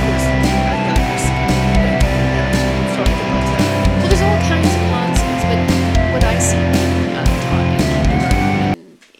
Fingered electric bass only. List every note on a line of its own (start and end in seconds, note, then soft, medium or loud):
0.00 0.72 C2 loud
1.24 1.43 C2 medium
1.49 1.89 C2 loud
2.01 2.81 C2 medium
3.34 3.53 C2 medium
3.59 3.83 G2 medium
3.85 4.09 F#2 medium
4.11 4.92 F2 medium
5.43 5.63 F2 medium
5.69 6.09 F2 medium
6.21 7.01 F2 medium
7.52 7.72 F2 medium
7.79 8.19 D2 loud
8.31 8.74 G2 medium